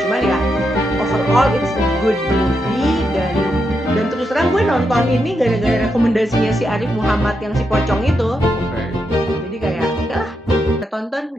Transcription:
Already playing: G4 D#5 G5
0.22 C2 G3 C4 D#4 G4
0.40 C2 G3 C4
0.56 C2 G3 C4 C5
0.74 A#1 G3 D4 A#4 G5
0.92 A#1 G3 D4
1.09 A#1 G3 D4
1.26 A#1 G3 D4 D5
1.42 A#1 G3 D4
1.60 A#1 G3 D4
1.76 C2 G3 E4 C5
1.96 F4
2.13 G4
2.28 C2 G3 C4 E4 A4
2.47 C2 G3 E4
2.65 C2 G3 E4
2.81 D2 G3 A#3 D4 A#4
3.00 D2 G3 D4
3.17 D2 G3 D4 F4
3.34 D2 G3 D4 G4 A#4
3.51 D2 G3 A#3 D4
3.69 D2 G3 D4
3.86 F2 C4 D#4 A4 F5
4.40 F2 C4 D#4 F4
4.58 F2 C4 D#4
4.76 F2 C4 D4 D#4
4.93 A#1 A#2 C4 F4 F5
5.11 A#1 A#2 C4 F4 F5
5.46 A#1 A#2 C4 F4 F5
5.64 A#1 A#2 C4 F4 F5
5.81 A#1 A#2 C4 F4 F5
5.98 A#1 A#2 D4 A#4
6.32 A#1 A#2 D4 G4 D5
6.49 A#1 A#2 D4 G4 D5
6.67 A#1 A#2 D4 A#4
6.85 A#1 A#2 D4 G4 D5
7.02 C2 C3 D#4 G4 C5
7.20 C2 C3 D#4 G4 C5
7.54 C2 C3 D#4 G4 C5
7.71 C2 C3 D#4 G4 C5
7.89 C2 C3 D#4 G4 C5
8.06 F1 F2 F4 A4
8.41 F1 F2 F4 A4 C5
8.59 F1 F2 F4 A4 C5
8.76 F1 F2 F4 A4
8.93 F1 F2 F4 A4 C5
9.09 D#2 G4 A#4 D#5
9.27 D#2 G4 A#4 D#5
9.62 D#2 G4 A#4 D#5
9.79 D#2 G4 A#4 D#5
9.96 D#2 G4 A#4 D#5
10.13 D#2 G4 A#4
10.49 D#2 G4 A#4 C5
10.65 D#2 G4 A#4 C5

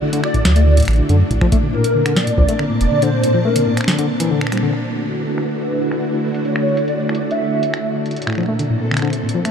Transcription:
Already playing: D3 A3 D4 E4 F#4
0.02 D3
0.13 D3, closed hi-hat
0.24 D5, finger snap
0.34 A2, kick, closed hi-hat
0.45 D2 F#3, snare
0.56 A3, closed hi-hat
0.66 D3
0.77 A2, closed hi-hat
0.80 closed hi-hat
0.83 closed hi-hat
0.85 A1, finger snap, closed hi-hat
0.88 closed hi-hat
0.93 closed hi-hat
0.96 D3, closed hi-hat
1.09 F#2 D3, closed hi-hat
1.31 A#1 A2 A#2, kick, closed hi-hat
1.35 A#3
1.41 F3, finger snap, kick
1.52 A3, kick, closed hi-hat
1.63 D3
1.72 A2 C4 A#4
1.82 A5, closed hi-hat
1.95 D3
2.06 D3, finger snap, closed hi-hat
2.16 D5, snare
2.27 A2, closed hi-hat
2.38 D2 F3, kick
2.49 A3, closed hi-hat
2.59 D3, finger snap
2.70 A2
2.81 F1 D5, closed hi-hat
2.91 D3
3.02 D3 C5, closed hi-hat
3.24 A2, closed hi-hat
3.34 F3
3.45 A3 A#4
3.56 D3, closed hi-hat
3.66 A2
3.77 finger snap, closed hi-hat
3.81 finger snap
3.84 D3, finger snap
3.88 finger snap, snare
3.91 finger snap
3.99 D3, closed hi-hat
4.20 E3, closed hi-hat
4.31 D3
4.41 D4, finger snap
4.47 finger snap
4.52 G3, finger snap, closed hi-hat
4.57 finger snap
4.63 D3
4.74 D3 D4, finger snap, closed hi-hat
4.79 A3 F#4, closed hi-hat
4.84 closed hi-hat
4.90 closed hi-hat
5.00 E4
5.06 closed hi-hat
5.08 closed hi-hat
5.11 closed hi-hat
5.17 B4, closed hi-hat
5.19 closed hi-hat
5.22 closed hi-hat
5.25 closed hi-hat
5.38 finger snap
5.49 closed hi-hat
5.59 closed hi-hat
5.92 finger snap, closed hi-hat
6.02 closed hi-hat
6.34 closed hi-hat
6.45 C#5, closed hi-hat
6.56 finger snap
6.77 closed hi-hat
6.88 D5, closed hi-hat
7.09 finger snap
7.15 closed hi-hat
7.31 E5, closed hi-hat
7.63 closed hi-hat
7.74 finger snap, closed hi-hat
8.06 closed hi-hat
8.11 closed hi-hat
8.16 A#2, closed hi-hat
8.22 A#3, closed hi-hat
8.27 A2, finger snap
8.30 finger snap
8.33 finger snap
8.35 F3, finger snap
8.38 finger snap
8.43 finger snap
8.46 A3, finger snap
8.54 A4
8.59 D3 C4, closed hi-hat
8.70 A2
8.91 D3, finger snap
8.94 finger snap
8.97 finger snap, closed hi-hat
8.99 D3, finger snap
9.02 finger snap
9.05 finger snap
9.08 finger snap
9.10 finger snap, closed hi-hat
9.24 A2
9.29 closed hi-hat
9.34 F3
9.45 A3, finger snap, closed hi-hat

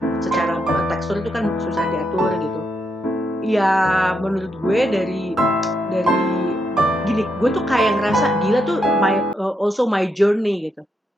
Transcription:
Already playing: E2 A5 A6
0.01 A3 C4 E4
0.31 C5 C6
0.67 E2 D5 D6
1.43 G#3 B3 E4
1.77 B4 B5
2.18 A2 A4 A5
3.04 A3 C4 E4
3.85 E2
4.63 A3 C4 E4
5.37 A1 A2 E5 C6 E6
6.06 A3 C4 E4 C5 A5 C6
6.77 E2 D5 D6
7.45 A3 C4 E4
7.78 C5 C6
8.08 G#2
8.13 G#1 B4 G#5 B5
8.82 B3 D4 E4 G#4 E5 G#5

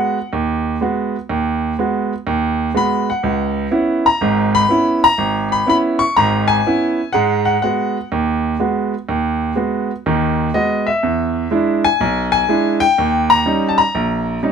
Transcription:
Already playing: G#3 B3 F#4 F#5
0.33 D#2
0.81 G#3 B3 F#4
1.29 D#2
1.79 G#3 B3 F#4
2.27 D#2
2.74 G#3 B3 F#4 B5
3.10 F#5
3.23 C#2
3.71 B3 C#4 E4
4.06 A#5
4.21 G#1 G#2
4.55 B5
4.69 B3 C#4 E4
5.04 A#5
5.18 G#1
5.52 B5
5.67 B3 C#4 E4 B5
5.99 C#6
6.17 G#1 G#2 A#5
6.48 G#5
6.67 B3 C#4 E4
7.13 G#2 G#3 F#5
7.45 F#5
7.62 G#3 B3 F#4 F#5
8.12 D#2
8.60 G#3 B3 F#4
9.09 D#2
9.56 G#3 B3 F#4
10.06 D#2 D#3
10.54 G#3 B3 F#4 D#5
10.87 E5
11.03 E2
11.51 G#3 D4 E4
11.84 G#5
12.01 B1
12.32 G#5
12.49 G#3 D4 E4
12.80 G5
12.98 D#2
13.30 A#5
13.46 G3 C#4 D#4
13.69 A5
13.78 A#5
13.95 A#1
14.43 G3 C#4 D#4

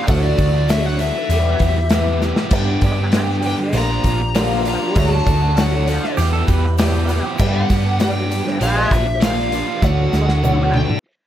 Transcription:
0.07 D2 D3 F#3 A3 D4 E4 F#4 D5 E5 F#5, kick, open hi-hat, shaker
0.23 D5
0.38 D2 D3 A3 D4 E4 F#4, kick, open hi-hat, shaker
0.53 A3 D4 F#4
0.69 D3 F#3 A3 D4 E4 F#4 D5 E5, snare, open hi-hat, shaker
0.86 F#5
0.99 D3 A3 D4 E4 F#4 E5, open hi-hat, shaker
1.15 muted overdriven electric guitar stroke
1.29 E2 B2 E3 G3 B3 E4 G4 B4 E5, open hi-hat, shaker
1.46 E3 G3 B3 G4
1.59 E2 B3 E4 G4, kick, open hi-hat, shaker
1.78 muted overdriven electric guitar stroke
1.89 E2 B2 E3 G3 B3 E4 G4 B4 E5, snare, open hi-hat, shaker
1.94 G4
2.21 E3 G3 B3 E4 G4, snare, shaker
2.36 G3 B3 G4, snare
2.41 E3
2.49 G2 B3 D4 G4 B4 D5, kick, crash, shaker
2.53 G2 D3 G3 B3 D4 G4 G5
2.81 G2 G3 B3 G4, kick, open hi-hat, shaker
2.85 D4 G4
2.99 G3 B3 D4 G4
3.12 G2 D3 G3 B3 D4 G4 B4 E5, snare, open hi-hat, shaker
3.41 G3 B3 G4, open hi-hat
3.45 D4 G4 G5
3.59 muted overdriven electric guitar stroke
3.73 A#1 A#2 F3 A#3 D4 F4 G4 A#4 D5, open hi-hat, shaker
3.78 A#5
3.89 A#3 D4 F4
4.04 A#1 F3 A#3 D4 G4, kick, open hi-hat, shaker
4.21 muted overdriven electric guitar stroke
4.34 A#2 D3 F3 A#3 D4 F4 G4 A#4 D5, snare, open hi-hat, shaker
4.65 F3 A#3 D4 F4 G4 A#5, open hi-hat, shaker
4.80 A#3 D4 F4
4.95 D2 D3 F#3 A3 D4 E4 F#4 D5 E5 A5, kick, open hi-hat, shaker
5.25 D2 D3 A3 D4 E4, kick, open hi-hat, shaker
5.29 F#4
5.42 A3 D4 F#4
5.56 D3 F#3 A3 D4 E4 F#4 D5 F#5, snare, open hi-hat, shaker
5.85 D3 A3 E4, open hi-hat, shaker
5.89 D4 F#4
6.04 muted overdriven electric guitar stroke, snare
6.17 E2 B2 E3 G3 B3 E4 G4 B4 E5, open hi-hat, shaker
6.21 G4
6.33 E3 G3 B3 G4 A4
6.47 E2 G3 E4 G4 B4, kick, open hi-hat, shaker
6.51 E3
6.65 muted overdriven electric guitar stroke
6.78 E2 B2 E3 G3 B3 E4 G4 B4 E5, snare, open hi-hat, shaker
7.08 E3 G3 B3 E4 G4, open hi-hat, shaker
7.24 E3 G3 B3 G4
7.37 G2 D3 G3 B3 D4 G4 B4 D5 G5, kick, crash, shaker
7.41 G4
7.55 F#5
7.69 G2 G3 B3 D4 G4, kick, open hi-hat, shaker
7.84 G3 B3 D4 G4
7.99 G2 D3 G3 B3 D4 G4 B4 D5 G5, snare, open hi-hat, shaker
8.29 G3 B3 D4 G4, open hi-hat, shaker
8.45 muted overdriven electric guitar stroke, snare
8.60 A#1 A#2 F3 A#3 D4 F4 G4 A#4 D5 F5, open hi-hat, shaker
8.76 A#3 D4 F4 E5
8.90 A#1 F3 A#3 D4 G4, kick, open hi-hat, shaker
9.06 muted overdriven electric guitar stroke
9.21 A#2 D3 F3 A#3 D4 F4 G4 A#4 F5, snare, open hi-hat, shaker
9.52 F3 A#3 D4 F4 G4, open hi-hat, shaker
9.67 A#3 D4 F4
9.80 D2 D3 F#3 A3 D4 E4 F#4 D5 E5 F#5, kick, snare, shaker
9.84 F#4
10.12 D2 D3 A3 D4 E4 F#4, snare, shaker
10.27 A3 D4 F#4, snare
10.43 D3 F#3 A3 D4 E4 F#4 D5 E5, high tom, shaker
10.73 D3 A3 D4 E4 F#4 G5, high tom
10.89 muted overdriven electric guitar stroke, mid tom

